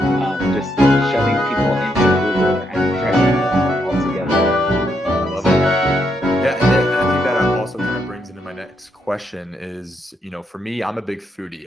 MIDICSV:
0, 0, Header, 1, 5, 480
1, 0, Start_track
1, 0, Key_signature, 2, "minor"
1, 0, Tempo, 388853
1, 958, Time_signature, 3, 2, 24, 8
1, 12485, End_track
2, 0, Start_track
2, 0, Title_t, "Bandoneon"
2, 0, Program_c, 0, 23
2, 0, Note_on_c, 0, 66, 70
2, 44, Note_on_c, 0, 69, 77
2, 142, Note_off_c, 0, 69, 0
2, 161, Note_on_c, 0, 71, 79
2, 186, Note_off_c, 0, 66, 0
2, 245, Note_off_c, 0, 71, 0
2, 263, Note_on_c, 0, 71, 87
2, 487, Note_on_c, 0, 73, 89
2, 497, Note_off_c, 0, 71, 0
2, 706, Note_off_c, 0, 73, 0
2, 742, Note_on_c, 0, 81, 92
2, 954, Note_off_c, 0, 81, 0
2, 964, Note_on_c, 0, 80, 111
2, 1004, Note_on_c, 0, 71, 74
2, 1004, Note_on_c, 0, 77, 74
2, 1192, Note_off_c, 0, 77, 0
2, 1208, Note_off_c, 0, 80, 0
2, 1211, Note_on_c, 0, 77, 94
2, 1219, Note_off_c, 0, 71, 0
2, 1238, Note_on_c, 0, 71, 69
2, 1242, Note_on_c, 0, 68, 69
2, 1676, Note_on_c, 0, 75, 97
2, 1688, Note_off_c, 0, 68, 0
2, 1688, Note_off_c, 0, 71, 0
2, 1700, Note_off_c, 0, 77, 0
2, 1706, Note_on_c, 0, 71, 74
2, 1707, Note_on_c, 0, 68, 72
2, 2123, Note_off_c, 0, 75, 0
2, 2169, Note_on_c, 0, 73, 90
2, 2363, Note_off_c, 0, 68, 0
2, 2363, Note_off_c, 0, 71, 0
2, 2388, Note_off_c, 0, 73, 0
2, 2414, Note_on_c, 0, 74, 101
2, 2451, Note_on_c, 0, 71, 76
2, 2452, Note_on_c, 0, 66, 76
2, 2631, Note_off_c, 0, 74, 0
2, 2651, Note_on_c, 0, 76, 96
2, 2676, Note_off_c, 0, 71, 0
2, 2695, Note_on_c, 0, 71, 74
2, 3101, Note_off_c, 0, 66, 0
2, 3114, Note_off_c, 0, 71, 0
2, 3133, Note_on_c, 0, 71, 78
2, 3142, Note_off_c, 0, 76, 0
2, 3239, Note_off_c, 0, 71, 0
2, 3373, Note_on_c, 0, 73, 86
2, 3396, Note_on_c, 0, 70, 61
2, 3405, Note_on_c, 0, 66, 64
2, 3594, Note_off_c, 0, 73, 0
2, 3617, Note_on_c, 0, 76, 88
2, 3830, Note_off_c, 0, 70, 0
2, 3835, Note_off_c, 0, 66, 0
2, 3851, Note_on_c, 0, 78, 106
2, 3859, Note_off_c, 0, 76, 0
2, 3875, Note_on_c, 0, 73, 78
2, 3883, Note_on_c, 0, 74, 69
2, 4073, Note_off_c, 0, 78, 0
2, 4081, Note_off_c, 0, 74, 0
2, 4099, Note_on_c, 0, 74, 93
2, 4134, Note_on_c, 0, 66, 73
2, 4533, Note_off_c, 0, 73, 0
2, 4541, Note_off_c, 0, 74, 0
2, 4550, Note_on_c, 0, 76, 89
2, 4662, Note_off_c, 0, 76, 0
2, 4783, Note_off_c, 0, 66, 0
2, 4793, Note_on_c, 0, 74, 97
2, 5034, Note_on_c, 0, 73, 88
2, 5048, Note_off_c, 0, 74, 0
2, 5145, Note_off_c, 0, 73, 0
2, 5281, Note_on_c, 0, 71, 98
2, 5309, Note_on_c, 0, 62, 70
2, 5318, Note_on_c, 0, 67, 69
2, 5952, Note_off_c, 0, 71, 0
2, 5966, Note_off_c, 0, 62, 0
2, 5971, Note_off_c, 0, 67, 0
2, 6011, Note_on_c, 0, 73, 96
2, 6231, Note_on_c, 0, 74, 99
2, 6253, Note_off_c, 0, 73, 0
2, 6458, Note_off_c, 0, 74, 0
2, 6491, Note_on_c, 0, 83, 99
2, 6596, Note_off_c, 0, 83, 0
2, 6718, Note_on_c, 0, 82, 111
2, 6738, Note_on_c, 0, 73, 83
2, 6750, Note_on_c, 0, 76, 79
2, 6941, Note_off_c, 0, 82, 0
2, 6950, Note_on_c, 0, 78, 111
2, 6963, Note_off_c, 0, 73, 0
2, 6979, Note_on_c, 0, 70, 77
2, 6981, Note_on_c, 0, 73, 75
2, 7398, Note_off_c, 0, 76, 0
2, 7398, Note_off_c, 0, 78, 0
2, 7417, Note_on_c, 0, 76, 95
2, 7529, Note_off_c, 0, 76, 0
2, 7636, Note_off_c, 0, 70, 0
2, 7637, Note_off_c, 0, 73, 0
2, 7666, Note_on_c, 0, 73, 92
2, 7686, Note_on_c, 0, 64, 67
2, 7690, Note_on_c, 0, 70, 68
2, 8115, Note_off_c, 0, 73, 0
2, 8125, Note_off_c, 0, 64, 0
2, 8127, Note_off_c, 0, 70, 0
2, 8144, Note_on_c, 0, 71, 96
2, 8152, Note_on_c, 0, 66, 68
2, 8155, Note_on_c, 0, 62, 71
2, 9305, Note_off_c, 0, 71, 0
2, 9309, Note_off_c, 0, 66, 0
2, 9310, Note_off_c, 0, 62, 0
2, 9604, Note_on_c, 0, 71, 90
2, 9827, Note_off_c, 0, 71, 0
2, 12485, End_track
3, 0, Start_track
3, 0, Title_t, "String section"
3, 0, Program_c, 1, 48
3, 0, Note_on_c, 1, 61, 51
3, 0, Note_on_c, 1, 66, 44
3, 2, Note_on_c, 1, 71, 53
3, 200, Note_off_c, 1, 61, 0
3, 201, Note_off_c, 1, 66, 0
3, 202, Note_off_c, 1, 71, 0
3, 483, Note_on_c, 1, 66, 48
3, 484, Note_on_c, 1, 71, 57
3, 485, Note_on_c, 1, 61, 56
3, 682, Note_off_c, 1, 66, 0
3, 682, Note_off_c, 1, 71, 0
3, 683, Note_off_c, 1, 61, 0
3, 959, Note_on_c, 1, 61, 84
3, 961, Note_on_c, 1, 65, 71
3, 964, Note_on_c, 1, 71, 89
3, 1160, Note_off_c, 1, 61, 0
3, 1161, Note_off_c, 1, 65, 0
3, 1163, Note_off_c, 1, 71, 0
3, 1436, Note_on_c, 1, 65, 50
3, 1438, Note_on_c, 1, 61, 49
3, 1445, Note_on_c, 1, 71, 59
3, 1639, Note_off_c, 1, 65, 0
3, 1641, Note_off_c, 1, 61, 0
3, 1644, Note_off_c, 1, 71, 0
3, 1914, Note_on_c, 1, 61, 49
3, 1917, Note_on_c, 1, 71, 56
3, 1919, Note_on_c, 1, 65, 47
3, 2117, Note_off_c, 1, 61, 0
3, 2119, Note_off_c, 1, 71, 0
3, 2120, Note_off_c, 1, 65, 0
3, 2409, Note_on_c, 1, 62, 88
3, 2409, Note_on_c, 1, 66, 72
3, 2409, Note_on_c, 1, 71, 91
3, 2606, Note_off_c, 1, 66, 0
3, 2606, Note_off_c, 1, 71, 0
3, 2607, Note_off_c, 1, 62, 0
3, 2895, Note_on_c, 1, 62, 52
3, 2900, Note_on_c, 1, 71, 52
3, 2901, Note_on_c, 1, 66, 43
3, 3091, Note_off_c, 1, 62, 0
3, 3093, Note_off_c, 1, 71, 0
3, 3094, Note_off_c, 1, 66, 0
3, 3376, Note_on_c, 1, 61, 45
3, 3378, Note_on_c, 1, 66, 49
3, 3380, Note_on_c, 1, 70, 54
3, 3573, Note_off_c, 1, 61, 0
3, 3574, Note_off_c, 1, 66, 0
3, 3575, Note_off_c, 1, 70, 0
3, 3849, Note_on_c, 1, 62, 75
3, 3850, Note_on_c, 1, 61, 80
3, 3857, Note_on_c, 1, 71, 84
3, 4050, Note_off_c, 1, 61, 0
3, 4050, Note_off_c, 1, 62, 0
3, 4054, Note_off_c, 1, 71, 0
3, 4333, Note_on_c, 1, 61, 46
3, 4333, Note_on_c, 1, 62, 41
3, 4337, Note_on_c, 1, 71, 53
3, 4532, Note_off_c, 1, 61, 0
3, 4533, Note_off_c, 1, 62, 0
3, 4534, Note_off_c, 1, 71, 0
3, 4807, Note_on_c, 1, 61, 53
3, 4812, Note_on_c, 1, 62, 48
3, 4816, Note_on_c, 1, 71, 57
3, 5009, Note_off_c, 1, 61, 0
3, 5011, Note_off_c, 1, 62, 0
3, 5013, Note_off_c, 1, 71, 0
3, 5298, Note_on_c, 1, 62, 82
3, 5303, Note_on_c, 1, 64, 76
3, 5308, Note_on_c, 1, 67, 89
3, 5494, Note_off_c, 1, 62, 0
3, 5496, Note_off_c, 1, 64, 0
3, 5499, Note_off_c, 1, 67, 0
3, 5776, Note_on_c, 1, 62, 46
3, 5782, Note_on_c, 1, 64, 48
3, 5783, Note_on_c, 1, 67, 57
3, 5971, Note_off_c, 1, 62, 0
3, 5974, Note_off_c, 1, 64, 0
3, 5975, Note_off_c, 1, 67, 0
3, 6254, Note_on_c, 1, 62, 51
3, 6256, Note_on_c, 1, 67, 58
3, 6257, Note_on_c, 1, 64, 47
3, 6448, Note_off_c, 1, 62, 0
3, 6449, Note_off_c, 1, 67, 0
3, 6450, Note_off_c, 1, 64, 0
3, 6716, Note_on_c, 1, 58, 83
3, 6723, Note_on_c, 1, 64, 76
3, 6724, Note_on_c, 1, 66, 88
3, 6919, Note_off_c, 1, 58, 0
3, 6922, Note_off_c, 1, 64, 0
3, 6923, Note_off_c, 1, 66, 0
3, 7210, Note_on_c, 1, 58, 55
3, 7213, Note_on_c, 1, 64, 49
3, 7216, Note_on_c, 1, 66, 54
3, 7404, Note_off_c, 1, 58, 0
3, 7406, Note_off_c, 1, 64, 0
3, 7407, Note_off_c, 1, 66, 0
3, 7683, Note_on_c, 1, 58, 54
3, 7688, Note_on_c, 1, 64, 48
3, 7691, Note_on_c, 1, 66, 55
3, 7880, Note_off_c, 1, 58, 0
3, 7883, Note_off_c, 1, 64, 0
3, 7884, Note_off_c, 1, 66, 0
3, 8154, Note_on_c, 1, 59, 85
3, 8155, Note_on_c, 1, 62, 76
3, 8158, Note_on_c, 1, 66, 97
3, 8354, Note_off_c, 1, 59, 0
3, 8355, Note_off_c, 1, 62, 0
3, 8356, Note_off_c, 1, 66, 0
3, 8639, Note_on_c, 1, 59, 51
3, 8644, Note_on_c, 1, 62, 46
3, 8645, Note_on_c, 1, 66, 54
3, 8839, Note_off_c, 1, 59, 0
3, 8841, Note_off_c, 1, 62, 0
3, 8842, Note_off_c, 1, 66, 0
3, 9124, Note_on_c, 1, 59, 49
3, 9124, Note_on_c, 1, 62, 46
3, 9130, Note_on_c, 1, 66, 58
3, 9324, Note_off_c, 1, 59, 0
3, 9324, Note_off_c, 1, 62, 0
3, 9327, Note_off_c, 1, 66, 0
3, 9601, Note_on_c, 1, 59, 57
3, 9605, Note_on_c, 1, 62, 51
3, 9608, Note_on_c, 1, 66, 59
3, 9803, Note_off_c, 1, 59, 0
3, 9805, Note_off_c, 1, 62, 0
3, 9807, Note_off_c, 1, 66, 0
3, 12485, End_track
4, 0, Start_track
4, 0, Title_t, "Grand piano"
4, 0, Program_c, 2, 0
4, 3, Note_on_c, 2, 49, 60
4, 3, Note_on_c, 2, 54, 46
4, 6, Note_on_c, 2, 37, 58
4, 13, Note_on_c, 2, 59, 42
4, 13, Note_on_c, 2, 66, 50
4, 203, Note_off_c, 2, 54, 0
4, 204, Note_off_c, 2, 37, 0
4, 205, Note_off_c, 2, 49, 0
4, 208, Note_off_c, 2, 59, 0
4, 208, Note_off_c, 2, 66, 0
4, 489, Note_on_c, 2, 54, 62
4, 492, Note_on_c, 2, 49, 51
4, 493, Note_on_c, 2, 42, 63
4, 493, Note_on_c, 2, 59, 45
4, 495, Note_on_c, 2, 66, 58
4, 687, Note_off_c, 2, 42, 0
4, 687, Note_off_c, 2, 49, 0
4, 687, Note_off_c, 2, 59, 0
4, 688, Note_off_c, 2, 66, 0
4, 690, Note_off_c, 2, 54, 0
4, 954, Note_on_c, 2, 37, 98
4, 957, Note_on_c, 2, 49, 102
4, 958, Note_on_c, 2, 56, 82
4, 961, Note_on_c, 2, 65, 89
4, 965, Note_on_c, 2, 59, 72
4, 1158, Note_off_c, 2, 37, 0
4, 1159, Note_off_c, 2, 56, 0
4, 1160, Note_off_c, 2, 49, 0
4, 1161, Note_off_c, 2, 65, 0
4, 1163, Note_off_c, 2, 59, 0
4, 1446, Note_on_c, 2, 32, 60
4, 1446, Note_on_c, 2, 49, 51
4, 1446, Note_on_c, 2, 59, 50
4, 1448, Note_on_c, 2, 56, 46
4, 1448, Note_on_c, 2, 65, 56
4, 1451, Note_on_c, 2, 44, 59
4, 1644, Note_off_c, 2, 32, 0
4, 1644, Note_off_c, 2, 49, 0
4, 1645, Note_off_c, 2, 56, 0
4, 1645, Note_off_c, 2, 59, 0
4, 1645, Note_off_c, 2, 65, 0
4, 1647, Note_off_c, 2, 44, 0
4, 1928, Note_on_c, 2, 37, 66
4, 1930, Note_on_c, 2, 49, 67
4, 1930, Note_on_c, 2, 59, 47
4, 1932, Note_on_c, 2, 56, 46
4, 1933, Note_on_c, 2, 65, 58
4, 2124, Note_off_c, 2, 37, 0
4, 2125, Note_off_c, 2, 59, 0
4, 2127, Note_off_c, 2, 56, 0
4, 2127, Note_off_c, 2, 65, 0
4, 2128, Note_off_c, 2, 49, 0
4, 2410, Note_on_c, 2, 50, 83
4, 2411, Note_on_c, 2, 59, 78
4, 2413, Note_on_c, 2, 54, 94
4, 2415, Note_on_c, 2, 42, 100
4, 2415, Note_on_c, 2, 66, 94
4, 2607, Note_off_c, 2, 50, 0
4, 2607, Note_off_c, 2, 59, 0
4, 2609, Note_off_c, 2, 42, 0
4, 2610, Note_off_c, 2, 54, 0
4, 2610, Note_off_c, 2, 66, 0
4, 2892, Note_on_c, 2, 54, 60
4, 2893, Note_on_c, 2, 50, 46
4, 2897, Note_on_c, 2, 59, 47
4, 2897, Note_on_c, 2, 66, 53
4, 2901, Note_on_c, 2, 42, 56
4, 3090, Note_off_c, 2, 50, 0
4, 3092, Note_off_c, 2, 59, 0
4, 3092, Note_off_c, 2, 66, 0
4, 3094, Note_off_c, 2, 42, 0
4, 3094, Note_off_c, 2, 54, 0
4, 3391, Note_on_c, 2, 42, 55
4, 3397, Note_on_c, 2, 49, 45
4, 3397, Note_on_c, 2, 54, 59
4, 3401, Note_on_c, 2, 58, 45
4, 3403, Note_on_c, 2, 66, 53
4, 3581, Note_off_c, 2, 42, 0
4, 3584, Note_off_c, 2, 49, 0
4, 3585, Note_off_c, 2, 54, 0
4, 3585, Note_off_c, 2, 58, 0
4, 3587, Note_off_c, 2, 66, 0
4, 3700, Note_on_c, 2, 32, 50
4, 3743, Note_off_c, 2, 32, 0
4, 3754, Note_on_c, 2, 33, 65
4, 3798, Note_on_c, 2, 34, 69
4, 3800, Note_off_c, 2, 33, 0
4, 3852, Note_off_c, 2, 34, 0
4, 3864, Note_on_c, 2, 49, 76
4, 3872, Note_on_c, 2, 54, 71
4, 3873, Note_on_c, 2, 35, 92
4, 3873, Note_on_c, 2, 59, 68
4, 3874, Note_on_c, 2, 47, 91
4, 3882, Note_on_c, 2, 62, 92
4, 4057, Note_off_c, 2, 49, 0
4, 4061, Note_off_c, 2, 54, 0
4, 4061, Note_off_c, 2, 59, 0
4, 4062, Note_off_c, 2, 35, 0
4, 4062, Note_off_c, 2, 47, 0
4, 4066, Note_off_c, 2, 62, 0
4, 4350, Note_on_c, 2, 49, 46
4, 4353, Note_on_c, 2, 54, 46
4, 4354, Note_on_c, 2, 59, 42
4, 4360, Note_on_c, 2, 62, 53
4, 4361, Note_on_c, 2, 42, 55
4, 4362, Note_on_c, 2, 30, 57
4, 4541, Note_off_c, 2, 49, 0
4, 4542, Note_off_c, 2, 54, 0
4, 4543, Note_off_c, 2, 59, 0
4, 4546, Note_off_c, 2, 42, 0
4, 4546, Note_off_c, 2, 62, 0
4, 4547, Note_off_c, 2, 30, 0
4, 4836, Note_on_c, 2, 49, 49
4, 4844, Note_on_c, 2, 62, 51
4, 4845, Note_on_c, 2, 47, 64
4, 4846, Note_on_c, 2, 35, 64
4, 4848, Note_on_c, 2, 54, 45
4, 4851, Note_on_c, 2, 59, 44
4, 5023, Note_off_c, 2, 49, 0
4, 5027, Note_off_c, 2, 62, 0
4, 5028, Note_off_c, 2, 35, 0
4, 5028, Note_off_c, 2, 47, 0
4, 5029, Note_off_c, 2, 54, 0
4, 5031, Note_off_c, 2, 59, 0
4, 5153, Note_on_c, 2, 37, 57
4, 5190, Note_off_c, 2, 37, 0
4, 5200, Note_on_c, 2, 38, 63
4, 5244, Note_off_c, 2, 38, 0
4, 5263, Note_on_c, 2, 39, 81
4, 5305, Note_off_c, 2, 39, 0
4, 5317, Note_on_c, 2, 50, 87
4, 5327, Note_on_c, 2, 64, 85
4, 5329, Note_on_c, 2, 40, 92
4, 5329, Note_on_c, 2, 52, 94
4, 5332, Note_on_c, 2, 59, 78
4, 5333, Note_on_c, 2, 55, 72
4, 5503, Note_off_c, 2, 50, 0
4, 5508, Note_off_c, 2, 64, 0
4, 5509, Note_off_c, 2, 40, 0
4, 5509, Note_off_c, 2, 52, 0
4, 5511, Note_off_c, 2, 55, 0
4, 5511, Note_off_c, 2, 59, 0
4, 5774, Note_on_c, 2, 50, 47
4, 5777, Note_on_c, 2, 35, 62
4, 5779, Note_on_c, 2, 55, 49
4, 5780, Note_on_c, 2, 47, 58
4, 5781, Note_on_c, 2, 59, 43
4, 5786, Note_on_c, 2, 64, 58
4, 5970, Note_off_c, 2, 50, 0
4, 5972, Note_off_c, 2, 35, 0
4, 5973, Note_off_c, 2, 55, 0
4, 5974, Note_off_c, 2, 47, 0
4, 5974, Note_off_c, 2, 59, 0
4, 5977, Note_off_c, 2, 64, 0
4, 6255, Note_on_c, 2, 40, 58
4, 6255, Note_on_c, 2, 52, 56
4, 6256, Note_on_c, 2, 50, 50
4, 6258, Note_on_c, 2, 55, 45
4, 6260, Note_on_c, 2, 59, 46
4, 6264, Note_on_c, 2, 64, 55
4, 6449, Note_off_c, 2, 40, 0
4, 6449, Note_off_c, 2, 50, 0
4, 6449, Note_off_c, 2, 52, 0
4, 6450, Note_off_c, 2, 55, 0
4, 6451, Note_off_c, 2, 59, 0
4, 6453, Note_off_c, 2, 64, 0
4, 6726, Note_on_c, 2, 42, 95
4, 6729, Note_on_c, 2, 58, 73
4, 6730, Note_on_c, 2, 49, 88
4, 6733, Note_on_c, 2, 54, 97
4, 6737, Note_on_c, 2, 64, 89
4, 6924, Note_off_c, 2, 42, 0
4, 6925, Note_off_c, 2, 58, 0
4, 6926, Note_off_c, 2, 49, 0
4, 6928, Note_off_c, 2, 54, 0
4, 6929, Note_off_c, 2, 64, 0
4, 7191, Note_on_c, 2, 49, 58
4, 7192, Note_on_c, 2, 58, 43
4, 7193, Note_on_c, 2, 37, 59
4, 7194, Note_on_c, 2, 64, 54
4, 7196, Note_on_c, 2, 54, 48
4, 7395, Note_off_c, 2, 49, 0
4, 7395, Note_off_c, 2, 58, 0
4, 7396, Note_off_c, 2, 37, 0
4, 7397, Note_off_c, 2, 64, 0
4, 7398, Note_off_c, 2, 54, 0
4, 7677, Note_on_c, 2, 49, 51
4, 7678, Note_on_c, 2, 54, 66
4, 7683, Note_on_c, 2, 42, 61
4, 7685, Note_on_c, 2, 58, 49
4, 7691, Note_on_c, 2, 64, 57
4, 7877, Note_off_c, 2, 49, 0
4, 7879, Note_off_c, 2, 54, 0
4, 7880, Note_off_c, 2, 42, 0
4, 7881, Note_off_c, 2, 58, 0
4, 7884, Note_off_c, 2, 64, 0
4, 8161, Note_on_c, 2, 54, 74
4, 8162, Note_on_c, 2, 35, 99
4, 8162, Note_on_c, 2, 66, 92
4, 8165, Note_on_c, 2, 47, 97
4, 8167, Note_on_c, 2, 50, 84
4, 8172, Note_on_c, 2, 59, 76
4, 8358, Note_off_c, 2, 35, 0
4, 8358, Note_off_c, 2, 54, 0
4, 8358, Note_off_c, 2, 66, 0
4, 8360, Note_off_c, 2, 47, 0
4, 8361, Note_off_c, 2, 50, 0
4, 8363, Note_off_c, 2, 59, 0
4, 8633, Note_on_c, 2, 50, 52
4, 8638, Note_on_c, 2, 59, 44
4, 8640, Note_on_c, 2, 42, 54
4, 8643, Note_on_c, 2, 30, 60
4, 8644, Note_on_c, 2, 54, 46
4, 8649, Note_on_c, 2, 66, 56
4, 8836, Note_off_c, 2, 50, 0
4, 8838, Note_off_c, 2, 59, 0
4, 8839, Note_off_c, 2, 42, 0
4, 8840, Note_off_c, 2, 30, 0
4, 8841, Note_off_c, 2, 54, 0
4, 8844, Note_off_c, 2, 66, 0
4, 9117, Note_on_c, 2, 50, 53
4, 9125, Note_on_c, 2, 54, 48
4, 9126, Note_on_c, 2, 35, 57
4, 9126, Note_on_c, 2, 47, 57
4, 9133, Note_on_c, 2, 59, 45
4, 9133, Note_on_c, 2, 66, 51
4, 9320, Note_off_c, 2, 50, 0
4, 9324, Note_off_c, 2, 54, 0
4, 9325, Note_off_c, 2, 35, 0
4, 9325, Note_off_c, 2, 47, 0
4, 9328, Note_off_c, 2, 59, 0
4, 9328, Note_off_c, 2, 66, 0
4, 9609, Note_on_c, 2, 62, 57
4, 9609, Note_on_c, 2, 66, 63
4, 9610, Note_on_c, 2, 35, 59
4, 9620, Note_on_c, 2, 59, 52
4, 9807, Note_off_c, 2, 62, 0
4, 9807, Note_off_c, 2, 66, 0
4, 9808, Note_off_c, 2, 35, 0
4, 9813, Note_off_c, 2, 59, 0
4, 12485, End_track
5, 0, Start_track
5, 0, Title_t, "Double bass"
5, 0, Program_c, 3, 43
5, 11, Note_on_c, 3, 37, 68
5, 207, Note_off_c, 3, 37, 0
5, 495, Note_on_c, 3, 30, 65
5, 688, Note_off_c, 3, 30, 0
5, 972, Note_on_c, 3, 37, 102
5, 1167, Note_off_c, 3, 37, 0
5, 1450, Note_on_c, 3, 32, 65
5, 1646, Note_off_c, 3, 32, 0
5, 1929, Note_on_c, 3, 37, 65
5, 2125, Note_off_c, 3, 37, 0
5, 2407, Note_on_c, 3, 30, 100
5, 2606, Note_off_c, 3, 30, 0
5, 2904, Note_on_c, 3, 30, 67
5, 3095, Note_off_c, 3, 30, 0
5, 3382, Note_on_c, 3, 30, 66
5, 3576, Note_off_c, 3, 30, 0
5, 3624, Note_on_c, 3, 33, 52
5, 3856, Note_off_c, 3, 33, 0
5, 3861, Note_on_c, 3, 35, 87
5, 4056, Note_off_c, 3, 35, 0
5, 4342, Note_on_c, 3, 30, 66
5, 4537, Note_off_c, 3, 30, 0
5, 4821, Note_on_c, 3, 35, 65
5, 5016, Note_off_c, 3, 35, 0
5, 5053, Note_on_c, 3, 38, 53
5, 5283, Note_off_c, 3, 38, 0
5, 5290, Note_on_c, 3, 40, 95
5, 5490, Note_off_c, 3, 40, 0
5, 5771, Note_on_c, 3, 35, 71
5, 5969, Note_off_c, 3, 35, 0
5, 6248, Note_on_c, 3, 40, 65
5, 6445, Note_off_c, 3, 40, 0
5, 6722, Note_on_c, 3, 30, 93
5, 6922, Note_off_c, 3, 30, 0
5, 7211, Note_on_c, 3, 37, 65
5, 7405, Note_off_c, 3, 37, 0
5, 7680, Note_on_c, 3, 30, 66
5, 7878, Note_off_c, 3, 30, 0
5, 8163, Note_on_c, 3, 35, 99
5, 8359, Note_off_c, 3, 35, 0
5, 8637, Note_on_c, 3, 30, 65
5, 8837, Note_off_c, 3, 30, 0
5, 9123, Note_on_c, 3, 35, 60
5, 9323, Note_off_c, 3, 35, 0
5, 9607, Note_on_c, 3, 35, 59
5, 9806, Note_off_c, 3, 35, 0
5, 12485, End_track
0, 0, End_of_file